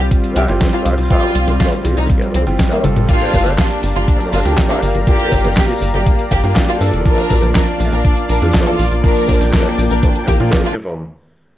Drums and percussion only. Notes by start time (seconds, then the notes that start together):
0.11 kick, closed hi-hat
0.24 closed hi-hat
0.36 closed hi-hat
0.48 closed hi-hat
0.61 kick, snare, closed hi-hat
0.73 closed hi-hat
0.86 closed hi-hat
0.98 closed hi-hat
1.10 kick, closed hi-hat
1.23 closed hi-hat
1.35 closed hi-hat
1.48 snare, closed hi-hat
1.60 kick, snare, closed hi-hat
1.72 closed hi-hat
1.85 closed hi-hat
1.97 closed hi-hat
2.10 kick, closed hi-hat
2.22 closed hi-hat
2.34 closed hi-hat
2.47 closed hi-hat
2.59 kick, snare, closed hi-hat
2.72 closed hi-hat
2.84 closed hi-hat, high tom
2.96 closed hi-hat, mid tom
3.09 kick, closed hi-hat, crash
3.21 closed hi-hat
3.34 kick, open hi-hat
3.46 closed hi-hat
3.58 kick, snare, clap, closed hi-hat
3.71 closed hi-hat
3.83 open hi-hat
3.96 closed hi-hat
4.08 kick, closed hi-hat
4.20 closed hi-hat
4.33 open hi-hat
4.45 closed hi-hat
4.58 kick, snare, clap, open hi-hat
4.70 closed hi-hat
4.82 open hi-hat
4.95 closed hi-hat
5.07 kick, closed hi-hat
5.20 closed hi-hat
5.32 kick, open hi-hat
5.44 snare, closed hi-hat
5.57 kick, snare, clap, closed hi-hat
5.69 closed hi-hat
5.82 open hi-hat
5.94 closed hi-hat
6.06 kick, closed hi-hat
6.19 closed hi-hat
6.31 kick, open hi-hat
6.44 closed hi-hat
6.56 kick, snare, clap, closed hi-hat
6.68 closed hi-hat
6.81 open hi-hat
6.93 closed hi-hat
7.06 kick, closed hi-hat
7.18 closed hi-hat
7.30 kick, open hi-hat
7.43 closed hi-hat
7.55 kick, snare, clap, closed hi-hat
7.68 closed hi-hat
7.80 open hi-hat
7.92 closed hi-hat
8.05 kick, closed hi-hat
8.17 closed hi-hat
8.29 open hi-hat
8.42 closed hi-hat
8.54 kick, snare, clap, open hi-hat
8.67 closed hi-hat
8.79 open hi-hat
8.92 closed hi-hat
9.04 kick, closed hi-hat
9.16 closed hi-hat
9.29 kick, open hi-hat
9.41 snare, closed hi-hat
9.53 kick, snare, clap, closed hi-hat
9.66 closed hi-hat
9.78 open hi-hat
9.91 closed hi-hat
10.03 kick, closed hi-hat
10.15 closed hi-hat
10.28 kick, open hi-hat
10.40 closed hi-hat
10.52 kick, snare, clap, closed hi-hat
10.65 closed hi-hat